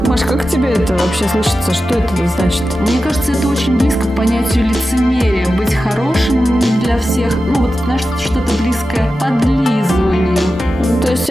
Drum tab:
HH |x--x--x--x--x--x--x--x--x--x--x-x-x-x--x--o--x--|x--x--x--x--x--x--x--x--x--x--x-x-x-x--x-----x--|x--x--x--x--x--x--x--x--x--x--x-----x--x--o--x--|
SD |------------o-----------------------o--------r--|------------o-----------------------o--------r--|------------o-----------------------o--------r--|
BD |o--------o--------o-----o-----o--------o--------|o--------o--------o-----o-----o--------o--------|o--------o--------o-----o-----o--------o--------|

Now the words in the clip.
Маш, как тебе это вообще слышится? Что это значит? Мне кажется, это очень близко к понятию лицемерия. Быть хорошим для всех. Ну, вот, знаешь, что-то близкое подлизыванию. Ну, то есть